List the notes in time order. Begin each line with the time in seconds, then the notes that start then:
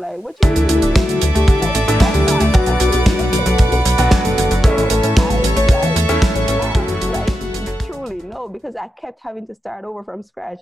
0.43 D3 E3 A3 D4 E4 A4 D5 E5 D6, kick, closed hi-hat
0.56 D2 E3, closed hi-hat
0.69 D2 A3 E4, closed hi-hat
0.82 D1 D4, closed hi-hat
0.96 E4 F#4, kick, snare, closed hi-hat
1.09 D2 D3, closed hi-hat
1.21 D2 E3, closed hi-hat
1.35 D2 A3 G4, closed hi-hat
1.48 D3, kick, closed hi-hat
1.62 A1 E3, closed hi-hat
1.75 A1 A3, closed hi-hat
1.88 A1 E3 A3 D4 E4, closed hi-hat
2.00 E4, kick, snare, closed hi-hat
2.14 D2 D3 G4, closed hi-hat
2.27 D2 E3, closed hi-hat
2.40 D2 A3, closed hi-hat
2.54 B2 F#3 B3 D4 F#4 B4 F#5, kick, closed hi-hat
2.66 B1 D3, closed hi-hat
2.80 B1 F#3 F#4, closed hi-hat
2.92 B1 B3, closed hi-hat
3.06 D4 F#4, kick, snare, closed hi-hat
3.19 B1 B2, closed hi-hat
3.33 B1 D3, closed hi-hat
3.46 B1 F#3 A4, closed hi-hat
3.58 B2, kick, closed hi-hat
3.72 B1 D3, closed hi-hat
3.85 B1 F#3, closed hi-hat
3.98 B1 F#3 B3 D4 F#4, closed hi-hat
4.11 D4, kick, snare, closed hi-hat
4.24 F#1 B2 A4, closed hi-hat
4.38 F#1 D3, closed hi-hat
4.51 F#1 F#3, closed hi-hat
4.64 C#3 E3 A3 C#4 E4 A4 C#5 E5 C#6, kick, closed hi-hat
4.77 A1 E3, closed hi-hat
4.90 A1 A3 A4, closed hi-hat
5.03 A2 C#4, closed hi-hat
5.17 E4 B4, kick, snare, closed hi-hat
5.30 A1 C#3, closed hi-hat
5.43 A1 E3, closed hi-hat
5.56 A1 A3 C#5, closed hi-hat
5.69 C#3, kick, closed hi-hat
5.83 E2 E3, closed hi-hat
5.96 E2 A3, closed hi-hat
6.09 E2 E3 A3 C#4 E4, closed hi-hat
6.22 E4, kick, snare, closed hi-hat
6.35 A1 C#3 C#5, closed hi-hat
6.48 A1 E3, closed hi-hat
6.61 A1 A3, closed hi-hat
6.74 C#3 F#3 A3 C#4 E4 F#4 F#5, kick, closed hi-hat
6.88 F#1 E3, closed hi-hat
7.01 F#1 F#3 F#4, closed hi-hat
7.14 F#1 A3, closed hi-hat
7.27 C#4 F#4, kick, snare, closed hi-hat
7.41 F#1 C#3, closed hi-hat
7.54 F#1 E3, closed hi-hat
7.66 F#1 F#3 A4, closed hi-hat
7.80 C#3, kick, closed hi-hat
7.93 F#1 E3, closed hi-hat
8.06 E1 F#3, closed hi-hat
8.19 E1 F#3 A3 C#4 E4, closed hi-hat
8.32 F#3 A3 C#4 E4, kick, snare, closed hi-hat
8.46 A1 C#3 C#5, closed hi-hat
8.59 A1 E3, closed hi-hat
8.72 A1 F#3, closed hi-hat